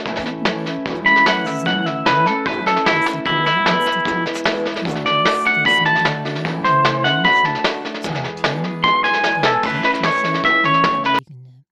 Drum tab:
CC |----------------|----------------|----------------|----------------|
HH |----p-------p---|----p-------p---|----p-------p---|----p-------p---|
SD |ooo-o-o-o-ooo-o-|o-o-o-o-o-ooo-o-|o-o-o-o-o-ooo-oo|ooo-o-o-o-ooo-oo|
BD |o-------o-------|o-------o-------|o-------o-------|o-------o-------|

CC |----------------|----------------|x---------------|
HH |----p-------p---|----p-------p---|----p-------p---|
SD |o-o-o-o-o-ooo-oo|ooo-o-o-o-ooo-o-|o-ooo-ooo-ooo-oo|
BD |o-------o-------|o-------o-------|o---o---o---o---|